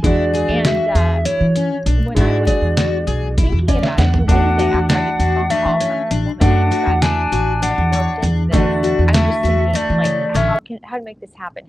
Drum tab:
HH |x-x-x-x-x-x-x-|x-x-x-x-x-x-x-|x-x-x-x-x-x-x-|x-x-x-x-x-x-x-|
SD |----o---------|----o------oo-|----o---------|----o---------|
FT |--------------|-------------o|--------------|--------------|
BD |o-------------|o-o-----o-o---|o-------------|o-------------|

HH |x-x-x-x-x-x-x-|
SD |----o-------o-|
FT |--------------|
BD |o-------------|